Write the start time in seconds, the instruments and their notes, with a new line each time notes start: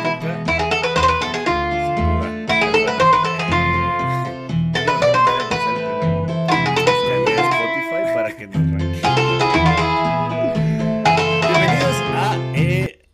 Already playing: steel-string acoustic guitar B2 E3 G#3 B3
0.04 bouzouki E4
0.20 steel-string acoustic guitar E3 G#3 B3
0.45 upright bass E2, steel-string acoustic guitar E3, bouzouki E4
0.59 bouzouki G#4
0.71 steel-string acoustic guitar B3 E4 G#4, bouzouki A4
0.83 bouzouki B4
0.96 upright bass E2, steel-string acoustic guitar B2, bouzouki B4 C5
1.03 bouzouki C5
1.08 bouzouki B4
1.20 steel-string acoustic guitar B3 E4 G#4, bouzouki A4
1.34 bouzouki G#4
1.46 upright bass D2, steel-string acoustic guitar D3, bouzouki F4
1.71 steel-string acoustic guitar D4 F4 A4
1.97 upright bass E2, steel-string acoustic guitar A3
2.22 steel-string acoustic guitar D4 F4 A4
2.47 upright bass A1, steel-string acoustic guitar A3, bouzouki E4
2.61 bouzouki G#4
2.71 steel-string acoustic guitar E4 A4 C5, bouzouki A4
2.87 bouzouki B4
2.98 upright bass G#1, steel-string acoustic guitar E3, bouzouki C5
3.13 bouzouki B4
3.23 steel-string acoustic guitar E4 A4 C5, bouzouki A4
3.39 bouzouki G#4
3.48 upright bass F1, steel-string acoustic guitar F3, bouzouki F4
3.73 steel-string acoustic guitar F4 A4 C5
3.99 upright bass C2, steel-string acoustic guitar C3
4.25 steel-string acoustic guitar F4 A4 C5
4.49 upright bass E1, steel-string acoustic guitar E3
4.73 steel-string acoustic guitar E4 G#4 B4, bouzouki A4
4.87 bouzouki B4
5.00 upright bass B1, steel-string acoustic guitar B2, bouzouki D5
5.14 bouzouki C5
5.24 steel-string acoustic guitar E4 G#4 B4, bouzouki B4
5.40 bouzouki A4
5.50 upright bass A1, steel-string acoustic guitar A3, bouzouki B4
5.75 steel-string acoustic guitar C4 E4 A4
6.02 upright bass F#1, steel-string acoustic guitar E3
6.28 steel-string acoustic guitar E4 A4 C5
6.48 bouzouki E4 F4
6.53 upright bass F1, steel-string acoustic guitar F3
6.66 bouzouki G#4
6.76 steel-string acoustic guitar C4 F4 A4, bouzouki A4
6.87 bouzouki B4
7.03 upright bass C2, steel-string acoustic guitar C3
7.27 steel-string acoustic guitar F4 A4 C5, bouzouki A4
7.37 bouzouki F4
7.51 bouzouki E4
8.54 upright bass F2, steel-string acoustic guitar F3, darbuka dum
8.79 steel-string acoustic guitar F4 A4 C5, darbuka tek
9.03 upright bass C2, steel-string acoustic guitar C3, bouzouki F4 G#4, darbuka tek
9.16 bouzouki F4 A4
9.28 steel-string acoustic guitar F4 A4 C5, darbuka tek
9.39 bouzouki E4 G#4
9.50 bouzouki B3 E4
9.55 upright bass E2, steel-string acoustic guitar E3, darbuka dum
9.66 bouzouki D4 F4
9.77 steel-string acoustic guitar E4 G#4 B4, bouzouki E4 G#4
9.82 darbuka tek
10.05 upright bass A#1, steel-string acoustic guitar B3, darbuka tek
10.29 steel-string acoustic guitar E4 G#4 B4, darbuka tek
10.45 darbuka tek
10.55 upright bass A1, steel-string acoustic guitar A3, darbuka dum
10.79 steel-string acoustic guitar E4 A4 C5, darbuka tek
11.05 upright bass F#1, steel-string acoustic guitar E3, bouzouki E4 G#4, darbuka tek
11.17 bouzouki F4 A4
11.30 steel-string acoustic guitar E4 A4 C5, darbuka tek
11.42 bouzouki E4 G#4
11.54 upright bass F1, steel-string acoustic guitar F3, bouzouki C4 E4, darbuka dum
11.68 bouzouki D4 F4, darbuka tek
11.80 steel-string acoustic guitar A3 F4 C5, bouzouki F4 G#4, darbuka tek
12.05 upright bass C2, steel-string acoustic guitar C3, darbuka tek
12.30 steel-string acoustic guitar F4 A4 C5, darbuka tek
12.55 upright bass F1, steel-string acoustic guitar F3, darbuka dum
12.81 steel-string acoustic guitar D4 F4 A4, darbuka tek